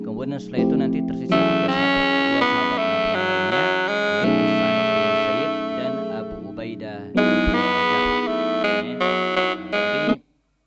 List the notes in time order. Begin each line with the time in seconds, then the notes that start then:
Already playing: B2 F#3 A3 C#4 D#4 G#4
0.57 F3 A3 C4 E4 G4
1.29 E3 F#3 A3 C#4 E4
1.34 G4
1.40 G#4
1.68 C#4
2.41 B3
2.78 A3
3.15 F#3
3.52 F#3
3.88 G#3
4.21 B2 F#3 A3 C#4
4.26 D#4 G#4
7.15 F#3 G#3 B3 D#4 E4
7.20 G#4
7.54 B3
8.21 B3
8.27 A3
8.64 G#3
9.00 F#3
9.37 F#3
9.73 G#3
10.07 A3 B3 C#4 E4